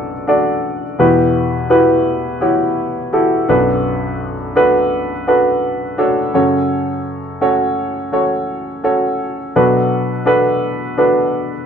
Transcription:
0.00 0.96 B1 medium
0.00 0.96 F#2 medium
0.00 0.27 D4 medium
0.00 0.28 F#4 medium
0.00 0.28 A4 medium
0.00 1.00 B4 medium
0.00 0.29 D5 medium
0.27 0.82 D4 medium
0.27 0.83 F#4 medium
0.27 0.83 A4 medium
0.27 0.83 D5 medium
0.99 3.45 E2 medium
0.99 3.45 B2 medium
0.99 1.54 E4 medium
0.99 1.54 F#4 medium
0.99 1.54 G4 medium
0.99 1.54 B4 medium
1.70 2.25 E4 medium
1.70 2.25 F#4 medium
1.70 2.25 G4 medium
1.70 2.25 B4 medium
2.41 2.96 E4 medium
2.41 2.96 F#4 medium
2.41 2.96 G4 medium
2.41 2.96 C#5 medium
3.13 3.49 E4 medium
3.13 3.48 F#4 medium
3.13 3.49 G4 medium
3.13 3.48 A4 medium
3.49 6.30 B1 medium
3.49 6.31 F#2 medium
3.49 4.35 D4 medium
3.49 4.35 F#4 medium
3.49 4.35 A4 medium
3.49 4.35 B4 medium
4.56 5.10 D4 medium
4.56 5.10 F#4 medium
4.56 5.11 A4 medium
4.56 5.11 B4 medium
5.27 5.82 D4 medium
5.27 5.82 F#4 medium
5.27 5.82 A4 medium
5.27 5.82 B4 medium
5.98 6.34 D4 medium
5.98 6.33 F#4 medium
5.98 6.33 A4 medium
5.98 6.33 C#5 medium
6.34 9.16 F#2 medium
6.34 9.16 C#3 medium
6.34 7.20 C#4 medium
6.34 7.20 F#4 medium
6.34 7.20 A4 medium
6.34 7.20 C#5 medium
7.41 7.96 C#4 medium
7.41 7.96 F#4 medium
7.41 7.96 A4 medium
7.41 7.96 C#5 medium
8.12 8.67 C#4 medium
8.12 8.67 F#4 medium
8.12 8.67 A4 medium
8.12 8.67 C#5 medium
8.84 9.38 C#4 medium
8.84 9.38 F#4 medium
8.84 9.38 A4 medium
8.84 9.38 C#5 medium
9.56 11.65 B2 medium
9.56 11.65 F#3 medium
9.56 10.10 D4 medium
9.56 10.10 F#4 medium
9.56 10.10 A4 medium
9.56 10.10 B4 medium
10.26 10.80 D4 medium
10.26 10.81 F#4 medium
10.26 10.81 A4 medium
10.26 10.81 B4 medium
10.98 11.52 D4 medium
10.98 11.52 F#4 medium
10.98 11.52 A4 medium
10.98 11.52 B4 medium

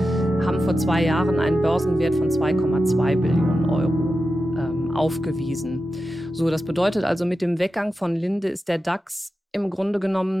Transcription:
0.00 3.27 E2 soft
0.00 2.87 B2 soft
0.00 2.49 F#3 soft
0.00 2.51 B3 soft
0.00 2.27 E4 soft
0.00 1.09 F#4 soft
0.00 0.79 G#4 soft
0.00 0.70 A4 soft
0.19 2.11 C#4 soft
0.49 1.77 D#4 soft
0.80 1.42 G#4 soft
1.10 3.29 F#4 soft
1.10 1.80 G#4 soft
1.44 5.34 G#4 soft
1.78 3.44 D#4 soft
1.78 3.21 F#4 soft
2.13 3.28 C#4 soft
2.50 3.28 F#3 soft
2.88 3.29 B2 soft
3.22 7.12 E1 soft
3.22 7.02 E4 soft
3.26 7.16 B1 soft
3.31 7.21 E3 soft
3.36 7.16 G#3 soft
3.40 7.20 B3 soft
3.45 7.25 D#4 soft

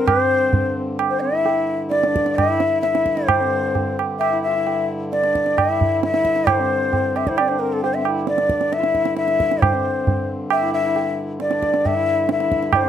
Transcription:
0.00 3.28 G2 medium
0.00 3.28 D3 medium
0.00 0.16 C4 medium
0.07 0.76 C5 loud
0.07 tabla na loud
0.07 tabla ge medium
0.17 0.83 C4 medium
0.53 tabla tin medium
0.53 tabla ge medium
0.99 tabla na medium
1.10 1.22 C5 medium
1.21 1.33 C4 soft
1.21 1.79 E5 loud
1.31 1.90 E4 medium
1.46 tabla tin medium
1.90 2.37 D5 medium
1.90 tabla te medium
2.03 2.46 D4 medium
2.03 tabla te medium
2.16 tabla ke medium
2.26 tabla te medium
2.36 2.81 E5 loud
2.36 tabla na medium
2.36 tabla ge medium
2.48 2.91 E4 medium
2.60 tabla te medium
2.81 3.28 E5 loud
2.81 tabla te medium
2.93 3.42 E4 medium
2.93 tabla te medium
3.06 tabla ke medium
3.17 tabla te medium
3.27 12.89 G2 medium
3.27 12.89 D3 medium
3.27 3.97 C5 medium
3.27 tabla na medium
3.27 tabla ge medium
3.40 4.09 C4 medium
3.75 tabla tin medium
3.75 tabla ge medium
3.99 tabla na medium
4.19 4.41 E5 loud
4.19 tabla na medium
4.31 4.47 E4 medium
4.43 4.86 E5 medium
4.48 4.56 F4 soft
4.55 5.01 E4 medium
4.67 tabla tin medium
5.12 5.60 D5 medium
5.12 tabla te medium
5.23 5.71 D4 medium
5.23 tabla te medium
5.35 tabla ke medium
5.46 tabla te medium
5.58 6.03 E5 loud
5.58 tabla na medium
5.58 tabla ge medium
5.70 6.13 E4 medium
5.81 tabla ge medium
6.03 6.51 E5 loud
6.03 tabla te medium
6.14 6.61 E4 medium
6.14 tabla te medium
6.25 tabla ke medium
6.36 tabla te medium
6.47 7.18 C5 loud
6.47 tabla na medium
6.47 tabla ge medium
6.59 7.30 C4 medium
6.93 tabla tin medium
6.93 tabla ge medium
7.16 7.29 E5 medium
7.16 tabla na medium
7.27 7.41 E4 medium
7.27 7.39 C5 medium
7.27 tabla ke medium
7.38 7.52 C4 medium
7.38 7.50 D5 medium
7.38 tabla na medium
7.48 7.61 D4 medium
7.48 7.61 C5 medium
7.60 7.93 C4 medium
7.60 7.74 A#4 medium
7.73 7.83 A4 medium
7.84 7.96 C5 medium
7.84 tabla tin medium
7.94 8.06 C4 soft
7.94 8.06 E5 medium
8.05 8.17 E4 medium
8.05 tabla na medium
8.27 8.75 D5 medium
8.27 tabla te medium
8.38 8.80 D4 medium
8.38 tabla te medium
8.49 tabla ke medium
8.61 tabla te medium
8.73 9.17 E5 loud
8.73 tabla te medium
8.79 8.86 F4 medium
8.83 9.29 E4 medium
8.83 tabla te medium
8.95 tabla ke medium
9.05 tabla te medium
9.17 9.64 E5 loud
9.17 tabla te medium
9.28 9.75 E4 medium
9.28 tabla te medium
9.40 tabla ke medium
9.51 tabla te medium
9.62 10.29 C5 medium
9.62 tabla na medium
9.62 tabla ge medium
9.73 10.40 C4 medium
10.07 tabla tin medium
10.07 tabla ge medium
10.50 10.72 E5 loud
10.50 tabla na medium
10.61 10.83 E4 medium
10.74 11.15 E5 loud
10.84 11.26 E4 medium
10.96 tabla tin medium
11.40 11.88 D5 medium
11.40 tabla te medium
11.50 11.96 D4 medium
11.50 tabla te medium
11.63 tabla ke medium
11.74 tabla te medium
11.85 12.30 E5 loud
11.85 tabla tin medium
11.85 tabla ge medium
11.95 12.38 E4 medium
12.29 12.77 E5 medium
12.29 tabla te medium
12.38 12.84 E4 medium
12.38 tabla te medium
12.52 tabla ke medium
12.63 tabla te soft
12.73 12.89 C5 medium
12.73 tabla na medium
12.73 tabla ge medium
12.83 12.89 C4 medium

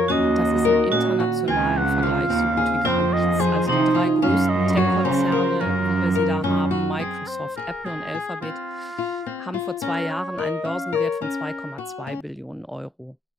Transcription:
0.00 0.12 F4 medium
0.00 0.13 C#5 medium
0.08 0.88 D#2 medium
0.08 1.46 D#3 medium
0.08 1.46 C#4 medium
0.08 0.55 C#4 medium
0.08 0.87 F#4 medium
0.08 1.46 F#4 medium
0.08 1.21 D#5 medium
0.65 0.87 A#4 medium
0.92 1.18 A#2 medium
0.92 1.15 C#4 medium
0.92 1.44 F#4 medium
1.20 1.43 F#4 medium
1.47 2.27 C#2 medium
1.47 2.84 C#3 medium
1.47 2.84 C4 medium
1.47 1.93 C4 medium
1.47 2.84 F4 medium
1.47 1.79 G#5 medium
1.77 2.05 F#5 medium
2.03 2.26 F4 medium
2.03 2.88 F5 medium
2.30 2.56 D#2 medium
2.30 2.53 C4 medium
2.57 2.80 G#4 medium
2.85 3.64 F2 medium
2.85 4.21 F3 medium
2.85 3.31 C4 medium
2.85 4.21 D#4 medium
2.85 3.64 F4 medium
2.85 4.22 G#4 medium
2.85 3.14 C5 medium
3.13 3.42 D#5 medium
3.40 3.63 G#4 medium
3.40 3.67 C5 medium
3.67 3.93 C3 medium
3.67 3.90 C4 medium
3.67 4.25 D#4 medium
3.67 4.06 C5 medium
3.95 4.18 F4 medium
4.22 5.02 F#2 loud
4.22 6.98 F#3 medium
4.22 4.68 C#4 medium
4.22 6.51 C#4 medium
4.22 6.99 F4 medium
4.22 6.98 A#4 medium
4.22 4.50 F5 medium
4.49 4.79 D#5 medium
4.77 5.00 F#4 medium
4.77 5.06 C#5 medium
5.04 5.31 C#3 medium
5.04 5.28 C#4 medium
5.04 5.62 C5 medium
5.32 5.55 A#4 medium
5.60 6.41 F#2 loud
5.60 6.07 C#4 medium
5.60 6.44 A#4 medium
6.15 6.39 A#4 medium
6.44 6.71 F#2 medium
6.44 6.67 C#4 medium
6.44 6.97 F4 medium
6.71 6.95 F#4 medium
6.99 7.47 C4 medium
6.99 7.29 G#4 medium
7.27 7.55 C5 medium
7.56 7.81 G#4 soft
7.56 7.86 A#4 medium
7.85 8.09 C4 soft
7.85 8.40 G#4 medium
8.14 8.38 G#4 soft
8.41 8.89 C4 medium
8.41 9.50 F4 medium
8.98 9.22 F4 soft
9.26 9.50 C4 medium
9.54 9.77 F4 soft
9.82 10.28 C#4 medium
9.82 10.12 A#4 medium
10.10 10.40 C#5 medium
10.38 10.61 A#4 medium
10.38 10.68 D#5 medium
10.65 10.88 C#4 medium
10.65 10.96 F5 medium
10.93 11.16 A#4 medium
10.93 11.21 C#5 medium
11.22 11.68 C#4 medium
11.22 11.74 A#4 medium
11.78 12.02 F#4 soft
12.07 12.21 C#4 medium

